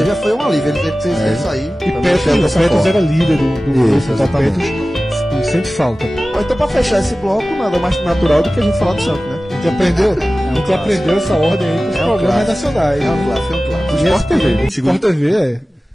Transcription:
Already playing: clean electric guitar D5
0.05 upright bass A1, steel-string acoustic guitar A2
0.23 clean electric guitar C5
0.40 steel-string acoustic guitar D3 A3 C4 F#4, clean electric guitar D5
0.75 upright bass G1, steel-string acoustic guitar G2, clean electric guitar D5
1.09 steel-string acoustic guitar D3 G3 B3 G4
1.45 upright bass D2, steel-string acoustic guitar A2
1.80 steel-string acoustic guitar B2, clean electric guitar G4
2.15 upright bass C2, steel-string acoustic guitar C3, clean electric guitar B4
2.34 clean electric guitar C5
2.51 steel-string acoustic guitar E3 G3 C4 E4
2.67 steel-string acoustic guitar C4 E4, clean electric guitar D5
2.85 upright bass C2, steel-string acoustic guitar G2, clean electric guitar E5
3.20 upright bass B1, steel-string acoustic guitar E3 G3 C4 E4, clean electric guitar C5
3.31 clean electric guitar G4
3.38 steel-string acoustic guitar C4 E4, clean electric guitar A4
3.55 upright bass A1, steel-string acoustic guitar A2
3.90 steel-string acoustic guitar E3 A3 C#4 E4
4.08 steel-string acoustic guitar C#4 E4
4.25 upright bass E1, steel-string acoustic guitar E2
4.60 steel-string acoustic guitar E3 A3 C#4 E4, clean electric guitar A4
4.78 steel-string acoustic guitar C#4 E4
4.95 upright bass A1, steel-string acoustic guitar A2, clean electric guitar C5
5.12 clean electric guitar D5
5.30 steel-string acoustic guitar D3 A3 D4 F#4
5.47 steel-string acoustic guitar D4 F#4, clean electric guitar A4
5.64 upright bass D2, steel-string acoustic guitar A3
5.99 steel-string acoustic guitar D3 A3 D4 F#4, clean electric guitar A4
6.17 steel-string acoustic guitar D4 F#4, clean electric guitar B4
6.34 upright bass G1, steel-string acoustic guitar G2
6.69 steel-string acoustic guitar D3 G3 B3 G4
6.86 steel-string acoustic guitar B3 G4
7.04 upright bass D2, steel-string acoustic guitar D3
7.39 steel-string acoustic guitar D3 G3 B3 G4, clean electric guitar G4
7.74 upright bass C2, steel-string acoustic guitar C3, clean electric guitar B4
7.92 clean electric guitar C5
8.10 upright bass C2, steel-string acoustic guitar E3 G3 C4 E4
8.26 steel-string acoustic guitar C4 E4, clean electric guitar D5
8.44 upright bass B1, steel-string acoustic guitar G2, clean electric guitar E5
8.62 clean electric guitar D5
8.79 upright bass A1, steel-string acoustic guitar E3 G3 C4 E4, clean electric guitar C5
8.98 clean electric guitar B4
9.14 upright bass G1, steel-string acoustic guitar G2
9.50 steel-string acoustic guitar D3 G3 B3 G4
9.67 steel-string acoustic guitar B3 G4
9.85 upright bass B1, steel-string acoustic guitar D3
10.20 upright bass C2, steel-string acoustic guitar D3 G3 B3 G4, clean electric guitar G4
10.37 steel-string acoustic guitar B3 G4
10.55 upright bass D2, steel-string acoustic guitar D3, clean electric guitar B4
10.74 clean electric guitar C5
10.90 steel-string acoustic guitar D3 A3 C4 F#4
11.08 steel-string acoustic guitar C4 F#4, clean electric guitar D5
11.25 upright bass A1, steel-string acoustic guitar A2
11.43 clean electric guitar C5
11.60 steel-string acoustic guitar D3 A3 C4 F#4, clean electric guitar D5
11.77 steel-string acoustic guitar C4 F#4
11.95 upright bass G1, steel-string acoustic guitar G2, clean electric guitar D5
12.30 upright bass G1, steel-string acoustic guitar D3 G3 B3 G4
12.48 steel-string acoustic guitar B3 G4
12.65 upright bass A1, steel-string acoustic guitar D3, clean electric guitar C5
13.00 upright bass B1, steel-string acoustic guitar D3 G3 B3 G4, clean electric guitar G4
13.35 upright bass C2, steel-string acoustic guitar C3, clean electric guitar B4
13.53 clean electric guitar C5
13.70 steel-string acoustic guitar E3 G3 C4 E4
13.88 steel-string acoustic guitar C4 E4, clean electric guitar D5
14.05 upright bass C2, steel-string acoustic guitar G2, clean electric guitar E5
14.40 upright bass B1, steel-string acoustic guitar E3 G3 C4 E4, clean electric guitar C5
14.58 clean electric guitar A4

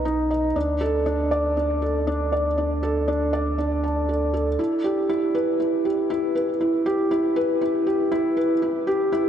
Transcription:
Already playing: sub bass B1, felt piano D#4 B4 D#5
0.05 felt piano D#4
0.31 felt piano D#5
0.56 sub bass D2, felt piano D4
0.81 felt piano A4
1.06 felt piano D4
1.31 felt piano D5
1.57 felt piano D4
1.82 felt piano A4
2.07 felt piano D4
2.32 felt piano D5
2.58 felt piano D4
2.83 felt piano A4
3.08 felt piano D4
3.33 felt piano D5
3.58 felt piano D4
3.84 felt piano A5
4.09 felt piano A4
4.34 felt piano A4
4.59 felt piano E4
4.84 felt piano G4
5.09 felt piano E4
5.35 felt piano B4
5.60 felt piano E4
5.85 felt piano G4
6.10 felt piano E4
6.35 felt piano B4
6.61 felt piano E4
6.86 felt piano G4
7.11 felt piano E4
7.36 felt piano B4
7.61 felt piano E4
7.87 felt piano G4
8.12 felt piano E4
8.37 felt piano B4
8.62 felt piano E4
8.87 felt piano G4
9.12 felt piano E4

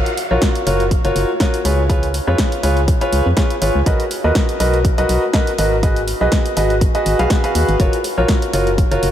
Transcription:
0.06 closed hi-hat
0.17 open hi-hat
0.31 fm bass A#1, grand piano F4 F#4 A#4 C#5
0.42 kick, snare, closed hi-hat
0.55 closed hi-hat
0.67 fm bass F#1, grand piano F4 F#4 A#4 C#5, open hi-hat
0.80 closed hi-hat
0.91 kick, closed hi-hat
1.05 fm bass F#1, grand piano F4 F#4 A#4 C#5, closed hi-hat
1.16 fm bass F#1, open hi-hat
1.40 grand piano F4 F#4 A#4 C#5, kick, snare, closed hi-hat
1.54 closed hi-hat
1.65 fm bass C#2, grand piano F4 G#4 B4 C#5, open hi-hat
1.89 grand piano F4 G#4 B4 C#5, kick, closed hi-hat
2.03 closed hi-hat
2.14 open hi-hat
2.27 fm bass F2, grand piano F4 G#4 B4 C#5
2.38 kick, snare, closed hi-hat
2.52 closed hi-hat
2.63 fm bass C#2, grand piano F4 G#4 B4 C#5, open hi-hat
2.77 closed hi-hat
2.88 kick, closed hi-hat
3.01 grand piano F4 G#4 B4 C#5, closed hi-hat
3.13 fm bass C#2, open hi-hat
3.26 fm bass F2
3.37 grand piano F4 G#4 B4 C#5, kick, snare, closed hi-hat
3.50 closed hi-hat
3.62 fm bass G#1, grand piano F4 G#4 B4 C#5, open hi-hat
3.75 fm bass C#2
3.86 fm bass B1, grand piano F#4 A#4 B4 D#5, kick, closed hi-hat
4.00 closed hi-hat
4.11 open hi-hat
4.24 fm bass D#2, grand piano F#4 A#4 B4 D#5
4.35 kick, snare, closed hi-hat
4.49 closed hi-hat
4.60 fm bass B1, grand piano F#4 A#4 B4 D#5, open hi-hat
4.74 closed hi-hat
4.85 kick, closed hi-hat
4.98 fm bass B1, grand piano F#4 A#4 B4 D#5, closed hi-hat
5.09 fm bass B1, open hi-hat
5.33 grand piano F#4 A#4 B4 D#5, kick, snare, closed hi-hat
5.47 closed hi-hat
5.58 fm bass G#1, grand piano F#4 A#4 B4 D#5, open hi-hat
5.83 grand piano F#4 G#4 B4 D#5, kick, closed hi-hat
5.96 closed hi-hat
6.08 open hi-hat
6.21 fm bass B1, grand piano F#4 G#4 B4 D#5
6.32 kick, snare, closed hi-hat
6.46 closed hi-hat
6.57 fm bass G#1, grand piano F#4 G#4 B4 D#5, open hi-hat
6.70 closed hi-hat
6.81 kick, closed hi-hat
6.95 grand piano F#4 G#4 B4 D#5, closed hi-hat
7.06 fm bass G#1, open hi-hat
7.19 fm bass B1, grand piano F#4 G#4 B4 F5, closed hi-hat
7.30 kick, snare, closed hi-hat
7.44 grand piano F#4 G#4 B4 F5, closed hi-hat
7.55 fm bass D#2, open hi-hat
7.69 fm bass G#1, closed hi-hat
7.80 fm bass F#1, grand piano F4 F#4 A#4 C#5, kick, closed hi-hat
7.93 closed hi-hat
8.04 open hi-hat
8.18 fm bass A#1, grand piano F4 F#4 A#4 C#5
8.28 kick, snare, closed hi-hat
8.42 closed hi-hat
8.53 fm bass F#1, grand piano F4 F#4 A#4 C#5, open hi-hat
8.67 closed hi-hat
8.78 kick, closed hi-hat
8.91 fm bass F#1, grand piano F4 F#4 A#4 C#5, closed hi-hat
9.03 fm bass F#1, open hi-hat

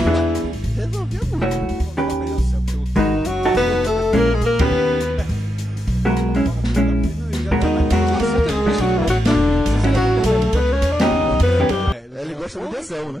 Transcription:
Already playing: tenor saxophone E3, alto saxophone E4
0.04 upright bass E2, hollow-body jazz guitar E3 B3 D4 G#4
0.35 cross-stick, closed hi-hat
0.44 upright bass D2
0.53 upright bass G#1, open hi-hat
0.64 upright bass A1, kick, open hi-hat
0.93 closed hi-hat
1.11 upright bass G#1, open hi-hat
1.22 upright bass E1, kick, open hi-hat
1.42 hollow-body jazz guitar A3 E4 F#4 C#5
1.51 cross-stick, closed hi-hat
1.61 upright bass C#2
1.69 upright bass E2, open hi-hat
1.80 upright bass D#2, kick, open hi-hat
1.97 hollow-body jazz guitar D#3 C#4 G4 B4
2.10 closed hi-hat
2.27 open hi-hat
2.38 upright bass B1, kick, open hi-hat
2.68 cross-stick, closed hi-hat
2.86 open hi-hat
2.96 upright bass G#1, tenor saxophone D#3, hollow-body jazz guitar G#3 D#4 F#4 B4, alto saxophone D#4, kick, open hi-hat
3.25 upright bass F#1, tenor saxophone F#3, alto saxophone F#4, closed hi-hat
3.43 hollow-body jazz guitar D#4 F#4 A4, open hi-hat
3.54 upright bass F1, tenor saxophone B3, alto saxophone B4, kick, open hi-hat
3.84 tenor saxophone A3, alto saxophone A4, cross-stick, closed hi-hat
4.02 open hi-hat
4.13 upright bass A#1, hollow-body jazz guitar G#3 C#4 E4, tenor saxophone A#3, kick, open hi-hat
4.18 alto saxophone A#4
4.34 tenor saxophone G#3, alto saxophone G#4
4.41 upright bass A#2, tenor saxophone A#3, closed hi-hat
4.46 alto saxophone A#4
4.59 hollow-body jazz guitar D#3 C#4 G4 B4, tenor saxophone B3, kick, ride
4.65 alto saxophone B4
4.71 upright bass D#2
5.01 cross-stick, closed hi-hat
5.18 kick, open hi-hat
5.29 upright bass G#1, kick, open hi-hat
5.58 closed hi-hat
5.77 open hi-hat
5.87 upright bass B1, kick, open hi-hat
6.05 hollow-body jazz guitar G#3 B3 F#4 A#4
6.17 cross-stick, closed hi-hat
6.35 hollow-body jazz guitar G#3 C#4 E4, open hi-hat
6.45 upright bass A#1, kick, open hi-hat
6.64 snare
6.74 hollow-body jazz guitar G#3 C#4 E4, closed hi-hat
7.03 upright bass D#2, kick, open hi-hat
7.33 cross-stick, snare, closed hi-hat
7.51 upright bass A#1, hollow-body jazz guitar G#3 B3 F#4 A#4, kick
7.61 upright bass D#2, tenor saxophone D#3, alto saxophone D#4, kick, ride
7.80 kick
7.90 upright bass E2, tenor saxophone F#3, hollow-body jazz guitar G#3 B3 F#4 A#4, alto saxophone F#4, kick, hi-hat pedal, ride
8.08 ride
8.19 upright bass D#2, tenor saxophone A#3, alto saxophone A#4, kick, ride
8.38 kick
8.48 upright bass C#2, tenor saxophone G#3, alto saxophone G#4, kick, hi-hat pedal, ride
8.66 hollow-body jazz guitar F#3 A3 D4
8.78 upright bass B1, tenor saxophone F#3, alto saxophone F#4, kick, ride
8.98 tenor saxophone E3, alto saxophone E4
9.07 upright bass A1, tenor saxophone F#3, alto saxophone F#4, kick, hi-hat pedal, ride
9.25 tenor saxophone D3, alto saxophone D4, snare, ride
9.36 upright bass E1
9.65 upright bass G#1, kick, hi-hat pedal, ride
9.84 hollow-body jazz guitar F#3 C#4 E4, ride
9.95 upright bass A1, tenor saxophone F#3, alto saxophone F#4, kick, ride
10.23 upright bass B1, tenor saxophone A3, alto saxophone A4, kick, hi-hat pedal, ride
10.42 ride
10.52 upright bass C#2, tenor saxophone B3, alto saxophone B4, kick, ride
10.73 tenor saxophone C#4, alto saxophone C#5
10.82 upright bass E2, kick, hi-hat pedal, ride
10.92 tenor saxophone D4, alto saxophone D5
10.99 hollow-body jazz guitar D#3 B3 C#4 G4, tenor saxophone D#4, alto saxophone D#5, snare, ride
11.11 upright bass D#2
11.21 upright bass C#2
11.30 upright bass B1
11.40 upright bass F2, tenor saxophone B3, alto saxophone B4, kick, hi-hat pedal, ride
11.60 hollow-body jazz guitar D#3 B3 C#4 G4
11.69 upright bass F#2, tenor saxophone G3, alto saxophone G4, kick, ride
11.88 kick

